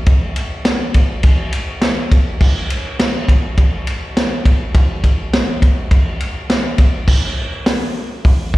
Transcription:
0.06 kick, ride
0.36 ride
0.65 snare, ride
0.94 kick, ride
1.23 kick, ride
1.52 ride
1.81 snare, ride
2.11 kick, ride
2.40 kick, crash
2.70 ride
2.99 snare, ride
3.28 kick, ride
3.58 kick, ride
3.87 ride
4.17 snare, ride
4.45 kick, ride
4.75 kick, ride
5.04 kick, ride
5.33 snare, ride
5.62 kick, ride
5.91 kick, ride
6.20 ride
6.50 snare, ride
6.78 kick, ride
7.08 kick, crash
7.66 snare, open hi-hat
8.25 kick, open hi-hat
8.54 kick

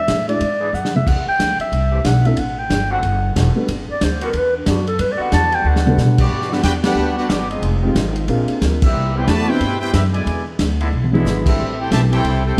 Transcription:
Already playing: E5
0.08 A2, kick, snare, hi-hat pedal, ride
0.28 G#3 D4 E4 F#4 D5, ride
0.40 G#2, kick, ride
0.60 E3 B3 D4 G#4
0.73 F#2 F#5, hi-hat pedal
0.85 snare
0.96 E5, mid tom
1.07 E2 F#5, kick, crash
1.26 G5, muted upright bass stroke
1.39 D2, kick, snare, hi-hat pedal, ride
1.59 E5, muted upright bass stroke, ride
1.72 C2, kick, ride
1.92 E3 A3 C4 G4
2.04 B1 F#5, kick, snare, hi-hat pedal, ride
2.25 F#3 C4 D4 E4 A4 E5, ride
2.37 A1 F#5, kick, ride
2.59 G5
2.70 G1, kick, snare, hi-hat pedal, ride
2.90 D3 A3 C4 F#4 F#5
3.03 F#1, kick, ride
3.35 E1 D3 A3 C4 F#4, kick, snare, hi-hat pedal, ride
3.55 G3 B3 D4 F#4 A4, muted upright bass stroke
3.68 G1, kick, ride
3.89 D5, muted upright bass stroke
4.01 D2 C5, kick, snare, hi-hat pedal, ride
4.21 D3 G3 B3 F#4 A#4, ride
4.33 E2, kick, ride
4.38 B4
4.57 D4
4.66 F#2 D3 G3 B3 D4 F#4, kick, snare, hi-hat pedal, ride
4.87 A4, ride
4.99 G2 B4, kick, ride
5.12 D5
5.18 D3 G3 B3 F#4 F#5, muted upright bass stroke
5.32 E2 A5, kick, snare, hi-hat pedal, ride
5.52 G5, ride
5.64 D2 D3 G3 B3 F#4 F#5
5.76 snare
5.86 G3 B3 D4 F#4 A4, mid tom
5.97 B2, snare, hi-hat pedal
6.18 G3 B3 D4 F#4 G4 D5, kick, crash
6.31 G2, kick
6.41 snare
6.49 D3 G3 B3 D4 F#4 G4 B4 F#5, snare
6.63 E2 B3 D4 F#4 G4 B4 G5, kick, snare, hi-hat pedal, ride
6.83 G3 B3 D4 G4 A4 B4 F#5, snare, ride
6.94 D2 D3 G3 B3 F#4
7.17 B3 D4 F#4 G4 B4 F#5
7.29 G1 F#3 B3 D4 F#4 G4 D5, kick, snare, hi-hat pedal, ride
7.49 G#3 C4 D#4 F4 G#4 D#5, ride
7.62 F1, kick, ride
7.82 D#3 G#3 C4 D#4 F4 G4
7.95 G#1, kick, snare, hi-hat pedal, ride
8.16 ride
8.28 A#1 C3 G#3 A#3 C4 D4 F4 G#4, kick, ride
8.48 muted upright bass stroke, ride
8.61 D2, kick, snare, hi-hat pedal, ride
8.82 G3 A#3 C4 E4 G4 B4 E5, kick, crash
8.95 C2
9.14 C3 G3 B3 E4 G4 B4 C5 G5
9.26 E2 A3 F#4 B4 D5 A5, kick, snare, hi-hat pedal, ride
9.47 B2 B3 C4 D4 E4 G4 B4 C5 G5
9.60 G2, kick, ride
9.80 B3 E4 G4 B4 C5 G5
9.92 F#2 G3 B3 C4 E4 G4 B4 E5, kick, snare, hi-hat pedal, ride
10.13 B2 D3 G#3 E4 B4 D5 G#5, ride
10.26 E2, kick, ride
10.59 D2, kick, snare, hi-hat pedal, ride
10.80 D3 G#3 B3 E4, ride
10.93 B1
11.04 high tom
11.11 D3 F#3 G#3 B3 D4 E4 G#4, high tom
11.25 G#1, snare, hi-hat pedal
11.46 G3 C4 E4 G4 A4 E5, kick, crash
11.59 A1
11.78 C4 E4 G4 A4 C5 G5
11.91 B1 C3 E3 G3 A3 B3 C4 E4 G4 A4 C5 E5 A5, kick, snare, hi-hat pedal, ride
12.11 E3 A3 C4 E4 G4 A4 C5 G5, ride
12.24 C2, kick, ride
12.45 C4 E4 G4 A4 C5 G5

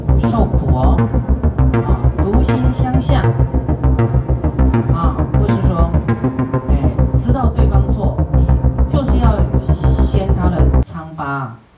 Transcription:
0.08 C2
0.23 A#2
0.38 C2
0.53 C2
0.68 D#2
0.83 C2
0.98 A#2
1.13 C2
1.29 C2
1.43 D#2
1.58 C2
1.74 A#2
1.89 C2
2.04 C2
2.18 D#2
2.33 C2
2.48 A#2
2.64 C2
2.79 C2
2.94 D#2
3.09 C2
3.24 A#2
3.39 C2
3.54 C2
3.69 D#2
3.84 C2
3.99 A#2
4.14 C2
4.29 C2
4.44 D#2
4.59 C2
4.74 A#2
4.89 C2
5.04 C2
5.19 D#2
5.34 C2
5.49 A#2
5.64 C2
5.79 C2
5.94 D#2
6.08 A#2
6.24 C3
6.39 C3
6.54 C3
6.69 C2
6.83 D#2
6.98 C2
7.13 C2
7.28 C2
7.43 D#2
7.58 C2
7.74 C2
7.88 C2
8.03 C2
8.18 D#2
8.33 C2
8.48 C2
8.64 C2
8.78 C2
8.93 D#2
9.08 C2
9.23 C2
9.38 C2
9.54 C2
9.69 D#2
9.84 C2
9.98 C2
10.13 C2
10.29 C2
10.44 D#2
10.59 C2
10.74 C2

